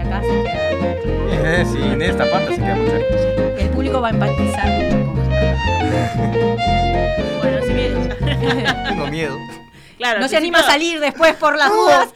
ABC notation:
X:1
M:4/4
L:1/16
Q:"Swing" 1/4=235
K:Bbm
V:1 name="Violin"
z2 B4 f2 e2 d2 c2 B2- | B6 z8 z2 | z2 =d4 F2 =G2 =A2 B2 c2- | c6 z8 z2 |
z2 d4 a2 f2 e2 d2 z2 | z2 e4 b2 =a2 g2 f2 z2 | z2 B4 f4 z2 e4 | =d4 c2 _c8 z2 |
z2 B4 f2 g2 a4 z2 | b12 z4 |]
V:2 name="Clarinet"
z16 | z2 F =G A3/2 _G/2 =G2 F3 A B4- | B4 z12 | z16 |
z16 | z16 | z16 | z16 |
z16 | z16 |]
V:3 name="Steel-string acoustic guitar"
[F,A,DFB]2 z2 [F,A,DFB]2 z2 [F,A,DFB]2 [DFB]2 [F,A,DFB]2 z2 | [F,CEA]2 z2 [F,CEA]2 z2 [F,A,=DFB]2 [DFB]2 [F,A,DFB]2 z2 | [E,=G,B,=D=G]2 z2 [E,G,B,DG]2 z2 [E,G,B,DG]2 [B,DG]2 [E,G,B,DG]2 z2 | [E,G,CEA]2 z2 [E,G,CEA]2 z2 [E,G,CEA]2 [CEA]2 [E,G,CEA]2 z2 |
[D,A,CFA]2 z2 [D,A,CFA]2 z2 [D,A,CFA]2 [CFA]2 [D,A,CFA]2 z2 | [C,G,B,EB]2 z2 [C,G,B,EB]2 z2 [F,CE=A]2 [CEA]2 [F,CEA]2 z2 | [F,A,DFB]2 z2 [F,A,DFB]2 z2 [F,A,DFB]2 [DFB]2 [F,A,DFB]2 z2 | [=D,F,C=DA]2 z2 [D,F,CDA]2 z2 [D,F,=B,D=G]2 [B,DG]2 [D,F,B,DG]2 z2 |
[C,G,B,EB]2 z2 [C,G,B,EB]2 z2 [C,G,B,EB]2 [B,EB]2 [C,G,B,EB]2 z2 | [D,_F,B,DG]2 z2 [D,F,B,DG]2 z2 [D,F,B,DG]2 [B,DG]2 [D,F,B,DG]2 z2 |]
V:4 name="Upright bass" clef=bass
B,,,8 F,,8 | F,,,8 B,,,8 | E,,8 B,,,8 | A,,,8 E,,8 |
D,,4 F,,4 E,,4 D,,4 | C,,8 F,,8 | B,,,8 F,,,8 | =D,,8 =G,,,8 |
C,,8 G,,,8 | G,,,8 D,,8 |]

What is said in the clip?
acá se queda bien clarito. Eh, sí, en esta parte se queda muy clarito. sí. El público va a empatizar mucho con Jerónimo, no me. Bueno, Tengo así miedo que. Tengo miedo. Claro, No se anima a salir después por las No, dudas.